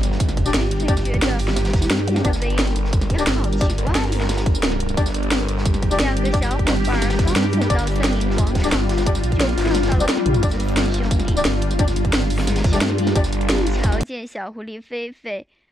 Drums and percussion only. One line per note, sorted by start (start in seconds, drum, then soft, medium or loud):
0.03 closed hi-hat medium
0.03 ride medium
0.03 tambourine soft
0.11 snare medium
0.20 kick loud
0.20 closed hi-hat loud
0.20 ride medium
0.20 tambourine soft
0.28 snare soft
0.28 closed hi-hat soft
0.28 ride soft
0.28 tambourine soft
0.37 kick medium
0.37 closed hi-hat medium
0.37 ride medium
0.46 snare soft
0.46 tambourine medium
0.53 snare loud
0.53 closed hi-hat loud
0.53 ride loud
0.53 tambourine medium
0.71 closed hi-hat medium
0.71 ride medium
0.80 closed hi-hat soft
0.80 tambourine soft
0.88 kick loud
0.88 closed hi-hat loud
0.88 ride medium
0.88 tambourine soft
0.96 snare soft
0.96 tambourine medium
1.05 closed hi-hat medium
1.05 ride medium
1.05 tambourine soft
1.14 kick medium
1.14 closed hi-hat soft
1.22 snare loud
1.22 closed hi-hat medium
1.22 ride medium
1.22 tambourine soft
1.31 closed hi-hat soft
1.39 open hi-hat medium
1.39 ride medium
1.39 tambourine soft
1.48 snare medium
1.48 snare soft
1.56 snare loud
1.56 snare medium
1.56 closed hi-hat loud
1.56 ride medium
1.56 tambourine medium
1.65 snare loud
1.65 closed hi-hat soft
1.65 ride medium
1.65 tambourine soft
1.73 kick loud
1.73 snare loud
1.73 closed hi-hat medium
1.73 ride medium
1.82 snare loud
1.82 ride medium
1.82 tambourine medium
1.91 snare loud
1.91 closed hi-hat loud
1.91 ride medium
1.91 tambourine medium
1.99 snare medium
1.99 ride soft
2.08 closed hi-hat medium
2.08 ride medium
2.16 snare medium
2.16 closed hi-hat soft
2.16 tambourine soft
2.24 kick loud
2.24 closed hi-hat medium
2.24 ride medium
2.24 tambourine soft
2.33 snare medium
2.33 tambourine medium
2.42 closed hi-hat medium
2.42 ride medium
2.42 tambourine soft
2.50 closed hi-hat soft
2.50 ride soft
2.59 snare loud
2.59 closed hi-hat medium
2.59 ride medium
2.59 tambourine soft
2.67 closed hi-hat soft
2.75 closed hi-hat medium
2.75 ride medium
2.75 tambourine soft
2.84 snare medium
2.93 kick loud
2.93 closed hi-hat medium
2.93 ride medium
2.93 tambourine soft
3.01 snare soft
3.01 closed hi-hat soft
3.01 ride soft
3.01 tambourine soft
3.10 kick medium
3.10 closed hi-hat medium
3.10 ride medium
3.18 snare soft
3.18 tambourine medium
3.27 snare loud
3.27 closed hi-hat loud
3.27 ride medium
3.27 tambourine medium
3.44 closed hi-hat medium
3.44 ride medium
3.52 closed hi-hat soft
3.52 tambourine soft
3.61 kick loud
3.61 closed hi-hat medium
3.61 ride medium
3.61 tambourine soft
3.69 snare soft
3.69 tambourine medium
3.78 closed hi-hat medium
3.78 tambourine soft
3.87 kick medium
3.87 closed hi-hat soft
3.95 snare loud
3.95 closed hi-hat medium
3.95 ride medium
3.95 tambourine soft
4.04 closed hi-hat soft
4.12 open hi-hat medium
4.12 ride medium
4.12 tambourine soft
4.20 snare medium
4.20 snare soft
4.29 snare medium
4.29 snare soft
4.29 closed hi-hat medium
4.29 ride medium
4.29 tambourine soft
4.34 snare medium
4.34 ride medium
4.37 snare loud
4.37 closed hi-hat soft
4.37 ride medium
4.37 tambourine soft
4.46 kick loud
4.46 closed hi-hat medium
4.46 ride medium
4.55 tambourine medium
4.63 snare loud
4.63 closed hi-hat medium
4.63 ride medium
4.63 tambourine medium
4.72 snare soft
4.72 ride soft
4.80 closed hi-hat medium
4.80 ride medium
4.89 closed hi-hat soft
4.89 tambourine soft
4.97 kick loud
4.97 closed hi-hat medium
4.97 ride medium
4.97 tambourine medium
5.06 snare medium
5.06 tambourine medium
5.14 closed hi-hat medium
5.14 ride medium
5.14 tambourine soft
5.23 closed hi-hat soft
5.23 ride soft
5.31 snare loud
5.31 closed hi-hat medium
5.31 ride medium
5.31 tambourine medium
5.40 closed hi-hat soft
5.48 closed hi-hat medium
5.48 ride medium
5.48 tambourine soft
5.58 snare medium
5.65 kick loud
5.65 closed hi-hat medium
5.65 ride medium
5.65 tambourine medium
5.74 snare soft
5.74 closed hi-hat soft
5.74 ride soft
5.74 tambourine soft
5.82 kick medium
5.82 closed hi-hat medium
5.82 ride medium
5.91 snare soft
5.91 tambourine medium
5.99 snare loud
5.99 closed hi-hat medium
5.99 ride medium
5.99 tambourine medium
6.16 closed hi-hat medium
6.16 ride medium
6.25 closed hi-hat soft
6.25 tambourine soft
6.33 kick loud
6.33 closed hi-hat medium
6.33 ride medium
6.33 tambourine medium
6.42 snare soft
6.42 tambourine medium
6.51 closed hi-hat medium
6.51 ride medium
6.51 tambourine soft
6.59 kick medium
6.59 closed hi-hat soft
6.68 snare loud
6.68 closed hi-hat medium
6.68 ride medium
6.68 tambourine medium
6.76 closed hi-hat soft
6.84 open hi-hat medium
6.84 ride medium
6.84 tambourine soft
6.93 snare medium
6.93 snare soft
7.01 snare loud
7.01 snare soft
7.01 closed hi-hat medium
7.01 ride medium
7.01 tambourine medium
7.10 snare loud
7.10 closed hi-hat soft
7.10 ride medium
7.10 tambourine soft
7.19 kick loud
7.19 snare medium
7.19 closed hi-hat medium
7.19 ride medium
7.27 snare loud
7.27 ride medium
7.27 tambourine medium
7.36 snare loud
7.36 closed hi-hat medium
7.36 ride medium
7.36 tambourine medium
7.45 snare soft
7.45 ride soft
7.53 closed hi-hat medium
7.53 ride medium
7.61 snare medium
7.61 snare soft
7.61 closed hi-hat soft
7.61 tambourine soft
7.70 kick loud
7.70 closed hi-hat loud
7.70 ride medium
7.70 tambourine medium
7.78 snare medium
7.78 tambourine medium
7.87 closed hi-hat medium
7.87 ride medium
7.87 tambourine soft
7.96 closed hi-hat soft
7.96 ride soft
8.04 snare loud
8.04 closed hi-hat loud
8.04 ride medium
8.04 tambourine medium
8.13 closed hi-hat soft
8.20 closed hi-hat medium
8.20 ride medium
8.20 tambourine soft
8.30 snare medium
8.38 kick loud
8.38 closed hi-hat loud
8.38 ride medium
8.38 tambourine medium
8.47 closed hi-hat soft
8.47 ride soft
8.47 tambourine soft
8.55 kick medium
8.55 snare medium
8.55 closed hi-hat medium
8.55 ride medium
8.59 snare medium
8.59 ride medium
8.63 snare medium
8.63 ride medium
8.63 tambourine medium
8.68 snare medium
8.68 ride medium
8.72 snare loud
8.72 closed hi-hat loud
8.72 ride medium
8.72 tambourine medium
8.89 snare loud
8.89 closed hi-hat medium
8.89 ride medium
8.97 snare loud
8.97 closed hi-hat soft
8.97 ride medium
8.97 tambourine soft
9.06 kick loud
9.06 closed hi-hat loud
9.06 ride medium
9.06 tambourine medium
9.15 snare soft
9.15 tambourine medium
9.24 closed hi-hat medium
9.24 ride medium
9.24 tambourine soft
9.32 kick medium
9.32 closed hi-hat soft
9.40 snare loud
9.40 closed hi-hat loud
9.40 ride medium
9.40 tambourine soft
9.49 closed hi-hat soft
9.57 snare loud
9.57 open hi-hat medium
9.57 ride medium
9.57 tambourine soft
9.65 snare soft
9.65 snare medium
9.65 ride medium
9.70 snare medium
9.70 ride medium
9.75 snare loud
9.75 snare medium
9.75 closed hi-hat loud
9.75 ride medium
9.75 tambourine medium
9.83 snare loud
9.83 closed hi-hat soft
9.83 ride medium
9.83 tambourine soft
9.87 snare medium
9.87 ride medium
9.92 kick loud
9.92 closed hi-hat medium
9.92 ride medium
10.00 tambourine medium
10.08 snare loud
10.08 closed hi-hat loud
10.08 ride medium
10.08 tambourine medium
10.17 snare medium
10.17 high tom medium
10.17 ride soft
10.26 closed hi-hat medium
10.26 mid tom medium
10.34 closed hi-hat soft
10.34 mid tom medium
10.34 tambourine soft
10.43 kick loud
10.43 closed hi-hat loud
10.43 ride loud
10.43 tambourine medium
10.51 snare medium
10.51 tambourine medium
10.60 closed hi-hat medium
10.60 ride medium
10.60 tambourine soft
10.68 closed hi-hat soft
10.68 ride soft
10.76 snare loud
10.76 closed hi-hat loud
10.76 ride medium
10.76 tambourine soft
10.86 closed hi-hat soft
10.94 closed hi-hat medium
10.94 ride medium
10.94 tambourine soft
11.02 snare medium
11.11 kick loud
11.11 closed hi-hat loud
11.11 ride medium
11.11 tambourine medium
11.19 snare soft
11.19 closed hi-hat soft
11.19 ride soft
11.19 tambourine soft
11.28 kick medium
11.28 closed hi-hat medium
11.28 ride medium
11.36 snare soft
11.36 tambourine medium
11.45 snare loud
11.45 closed hi-hat loud
11.45 ride medium
11.45 tambourine medium
11.62 closed hi-hat medium
11.62 ride medium
11.71 closed hi-hat soft
11.71 tambourine soft
11.79 kick loud
11.79 closed hi-hat medium
11.79 ride medium
11.79 tambourine soft
11.88 snare soft
11.88 tambourine medium
11.96 closed hi-hat medium
11.96 ride medium
11.96 tambourine soft
12.05 kick medium
12.05 closed hi-hat soft
12.12 snare loud
12.12 closed hi-hat medium
12.12 ride medium
12.12 tambourine soft
12.22 closed hi-hat soft
12.30 open hi-hat medium
12.30 ride medium
12.30 tambourine soft
12.38 snare medium
12.38 snare soft
12.47 snare loud
12.47 snare medium
12.47 closed hi-hat medium
12.47 ride medium
12.47 tambourine soft
12.56 snare loud
12.56 closed hi-hat soft
12.56 ride medium
12.56 tambourine soft
12.64 kick loud
12.64 snare loud
12.64 closed hi-hat medium
12.64 ride medium
12.73 snare loud
12.73 ride medium
12.73 tambourine medium
12.81 snare loud
12.81 closed hi-hat loud
12.81 ride medium
12.81 tambourine medium
12.90 snare soft
12.90 ride soft
12.98 closed hi-hat medium
12.98 ride medium
13.07 snare medium
13.07 closed hi-hat soft
13.07 tambourine soft
13.15 kick loud
13.15 closed hi-hat medium
13.15 ride medium
13.15 tambourine soft
13.23 snare medium
13.23 tambourine medium
13.32 closed hi-hat medium
13.32 ride medium
13.32 tambourine soft
13.41 closed hi-hat soft
13.41 ride soft
13.50 snare loud
13.50 closed hi-hat medium
13.50 ride medium
13.50 tambourine soft
13.58 closed hi-hat soft
13.66 closed hi-hat medium
13.66 ride medium
13.66 tambourine soft
13.76 snare medium
13.83 kick loud
13.83 closed hi-hat medium
13.83 ride medium
13.83 tambourine soft
13.92 snare soft
13.92 closed hi-hat soft
13.92 ride soft
13.92 tambourine soft